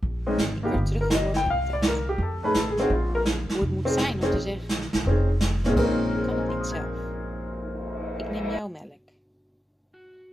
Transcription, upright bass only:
X:1
M:4/4
L:1/8
Q:"Swing" 1/4=167
K:Bbm
V:1 name="Upright bass" clef=bass
B,,,2 A,,,2 =G,,,4 | C,,4 F,,2 =A,,,2 | B,,,3 z F,,,4 | B,,,3 _C,, F,,,4 |
B,,,8- | B,,,8 |]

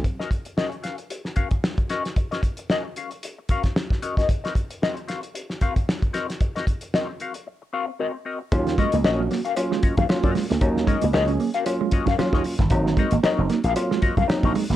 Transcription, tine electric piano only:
X:1
M:4/4
L:1/16
Q:"Swing 16ths" 1/4=114
K:Ebdor
V:1 name="Tine electric piano"
[G,C] z12 z3 | z16 | z16 | z16 |
[G,B,DF]2 z2 [G,B,DG]2 z2 [G,B,DF]2 z2 [G,B,DF]2 z2 | [G,B,DE]2 z2 [G,B,DA]2 z2 [G,B,DF]2 z2 [G,B,DF]2 z2 | [G,B,CE]2 z2 [G,B,CE]2 z2 [G,B,CF]2 z2 [G,B,CE]2 z2 |]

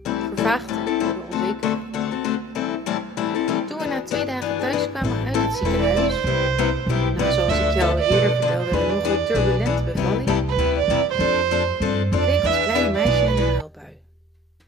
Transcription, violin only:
X:1
M:4/4
L:1/8
Q:"Swing" 1/4=194
K:Ador
V:1 name="Violin"
z8 | z8 | z8 | z8 |
[K:Am] z2 A B2 d2 c- | c4- c z d2 | e2 z d3 z c | B d6 z |
z2 A B2 d2 c- | c4- c z d2 | e2 z d2 B2 z |]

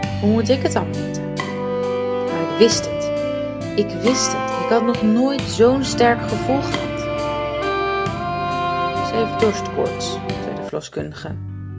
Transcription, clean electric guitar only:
X:1
M:6/8
L:1/8
Q:3/8=45
K:Gmix
V:1 name="Clean electric guitar"
G,, B, D G, G D | A,, C E A, B E | A,, D F A, A F | G,, C D G,, G D |]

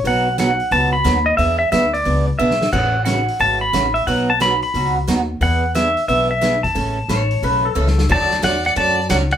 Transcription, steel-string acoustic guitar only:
X:1
M:4/4
L:1/16
Q:"Swing" 1/4=179
K:A
V:1 name="Steel-string acoustic guitar"
[B,,F,B,^DF]2 z2 [B,,F,B,DF] z3 [B,,F,B,DF]2 z2 [B,,F,B,DF] z3 | [E,B,DG]2 z2 [E,B,DG] z3 [E,B,DG]2 z2 [E,B,DG] z3 | [C,E,A,CF]2 z2 [C,E,A,CF] z3 [C,E,A,CF]2 z2 [C,E,A,CF] z3 | [B,,F,B,^DF]2 z2 [B,,F,B,DF] z3 [B,,F,B,DF]2 z2 [B,,F,B,DF] z3 |
[E,B,DG]2 z2 [E,B,DG] z3 [E,B,DG]2 z2 [E,B,DG] z3 | [C,E,A,CA]2 z2 [C,E,A,CA] z3 [C,E,A,CA]2 z2 [C,E,A,CA] z3 | [D,F,A,CF]2 z2 [D,F,A,CF] z3 [D,F,A,CF]2 z2 [D,F,A,CF] z3 |]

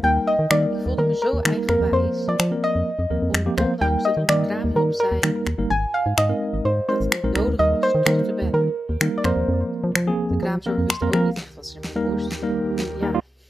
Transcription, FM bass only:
X:1
M:4/4
L:1/16
Q:1/4=127
K:Eb
V:1 name="FM bass" clef=bass
E,,2 z E, E,2 z E,, E,2 z E,, E, z F,, E,, | F,,2 z F, F,2 z F,, z F,, E,, F,, F,,2 D,, z | E,,2 z E, E,2 z E,, E,2 z E,, E, z E,, G,,, | A,,,2 z A,, A,,2 z A,,, A,,2 z A,,, z B,,, C,, D,, |
E,,2 z E, E,2 z E,, E,2 z E,, E, z F,, E,, | F,,2 z F, F,2 z F,, F,2 z F,, F,, F,, F,2 | z16 |]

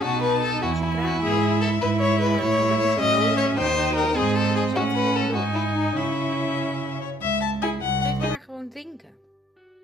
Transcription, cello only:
X:1
M:6/8
L:1/8
Q:3/8=101
K:E
V:1 name="Cello" clef=bass
B,,3 E,,3 | G,,3 G,,3 | [K:C#m] A,,3 A,,3 | D,,3 G,,3 |
A,,3 G,,3 | C,4- C, z | C,,3 ^B,,,3 |]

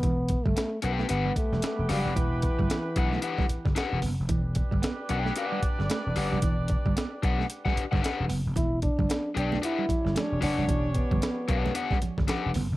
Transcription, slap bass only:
X:1
M:4/4
L:1/16
Q:"Swing 16ths" 1/4=112
K:Edor
V:1 name="Slap bass" clef=bass
E,,,3 G,,, z2 B,,,2 G,,,2 z E,,, z E,,, F,,, =F,,, | E,,,3 G,,, z2 B,,,2 z3 G,,, z E,,, F,,, =F,,, | E,,,3 G,,, z2 B,,,2 z3 G,,, z E,,, F,,, =F,,, | E,,,3 G,,, z2 B,,,2 z3 G,,, z E,,, F,,, =F,,, |
E,,,3 G,,, z2 B,,,2 z3 G,,, z E,,, F,,, =F,,, | E,,,3 G,,, z2 B,,,2 z3 G,,, z E,,, F,,, =F,,, |]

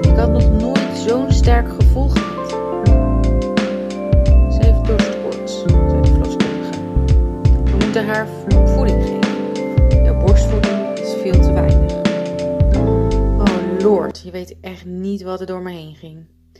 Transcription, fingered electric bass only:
X:1
M:4/4
L:1/16
Q:"Swing 16ths" 1/4=85
K:Am
V:1 name="Fingered electric bass" clef=bass
D,,3 z4 C,, z2 B,,,2 z4 | A,,,3 z4 B,,,3 A,,,2 z4 | D,,3 z4 C,, z2 B,,,2 z4 | A,,,3 z4 B,,,3 A,,,2 z4 |
D,,3 z4 C,, A,,,2 G,,,2 z4 |]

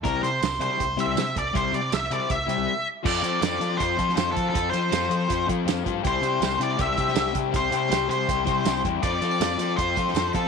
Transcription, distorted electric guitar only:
X:1
M:4/4
L:1/8
Q:1/4=160
K:F
V:1 name="Distorted electric guitar"
[G,CE] z2 [G,CE] z [G,CE] z2 | [G,CE] z2 [G,CE] z [G,CE] z2 | [F,CFA] [F,CFA] [F,CFA] [F,CFA] [F,CFA] [F,CFA] [F,CFA] [F,CFA] | [F,CFA] [F,CFA] [F,CFA] [F,CFA] [F,CFA] [F,CFA] [F,CFA] [F,CFA] |
[G,CEG] [G,CEG] [G,CEG] [G,CEG] [G,CEG] [G,CEG] [G,CEG] [G,CEG] | [G,CEG] [G,CEG] [G,CEG] [G,CEG] [G,CEG] [G,CEG] [G,CEG] [G,CEG] | [CFA] [CFA] [CFA] [CFA] [CFA] [CFA] [CFA] [CFA] |]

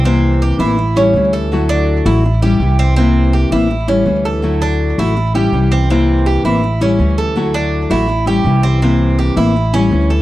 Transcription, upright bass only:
X:1
M:4/4
L:1/8
Q:1/4=164
K:Amix
V:1 name="Upright bass" clef=bass
=C,,3 A,,,3 D,,2- | D,,3 A,,,3 =C,,2- | =C,,3 A,,,3 D,,2- | D,,3 A,,,3 =C,,2- |
=C,,3 A,,,3 D,,2- | D,,3 A,,,3 =C,,2- | =C,,3 A,,,3 D,,2 |]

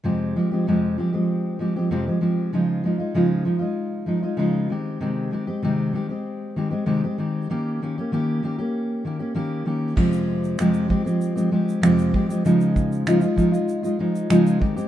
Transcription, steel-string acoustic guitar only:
X:1
M:4/4
L:1/16
Q:1/4=97
K:Fm
V:1 name="Steel-string acoustic guitar"
[F,,C,F,A,CG]2 [F,A,CG] [F,A,CG] [F,,C,F,A,CG]2 [F,A,CG] [F,A,CG]3 [F,A,CG] [F,A,CG] [F,,C,F,A,CG] [F,A,CG] [F,A,CG]2 | [D,F,A,EF]2 [F,A,EF] [A,EF] [D,F,A,EF]2 [F,A,EF] [A,EF]3 [F,A,EF] [A,EF] [D,F,A,EF]2 [E,A,CG]2 | [C,E,A,CG]2 [E,A,CG] [A,CG] [C,E,A,CG]2 [E,A,CG] [A,C]3 [E,A,CG] [A,CG] [C,E,A,CG] [A,CG] [E,A,CG]2 | [E,B,DG]2 [E,B,DG] [B,DG] [E,B,DG]2 [E,B,DG] [B,DG]3 [E,B,DG] [B,DG] [E,B,DG]2 [E,B,DG]2 |
[F,,C,F,A,CG]4 [F,,C,F,A,CG]2 [F,A,CG] [F,A,CG]2 [F,A,CG] [F,A,CG]2 [F,,C,F,A,CG]2 [F,A,CG] [F,A,CG] | [D,F,A,EF]4 [D,F,A,EF] [A,EF] [F,A,EF] [A,EF]2 [A,EF] [F,A,EF]2 [D,F,A,EF]2 [E,A,CG] [A,CG] |]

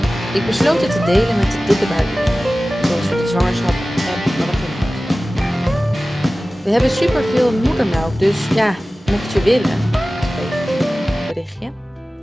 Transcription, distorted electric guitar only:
X:1
M:4/4
L:1/8
Q:1/4=106
K:Dm
V:1 name="Distorted electric guitar" clef=bass
[B,,F,B,]2 [G,,D,G,] [B,,F,] [B,,F,B,] [D,A,D] [G,DG] [D,A,D] | [B,,F,B,]2 [G,,D,G,] [B,,F,] [B,,F,B,] [D,A,D] [G,DG] [D,A,D] | [D,,A,,D,] [C,G,C] [D,,A,,] [F,,C,F,] [D,,A,,] [D,,A,,D,] z2 | [D,,A,,D,] [C,G,C] [D,,A,,] [F,,C,F,] [D,,A,,] [D,,A,,D,] z2 |
[D,,A,,D,] [C,G,C] [D,,A,,] [F,,C,F,] [F,,C,F,]2 [D,,A,,D,] [F,,C,F,] |]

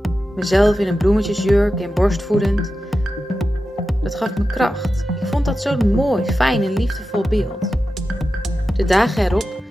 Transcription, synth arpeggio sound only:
X:1
M:4/4
L:1/16
Q:"Swing 16ths" 1/4=125
K:Fm
V:1 name="Synth arpeggio sound" clef=bass
F, z2 F, z E, z F, z2 F, z E, z F, z | z F, z E, z F, z2 F, z E, z F, z2 F, | z E, z F, z2 F, z E, z F, z2 F, z E, | z F, z2 F, z E, z F, z2 F z C, z A, |
z2 F, z E, z F, z2 F, z E, z F, z2 |]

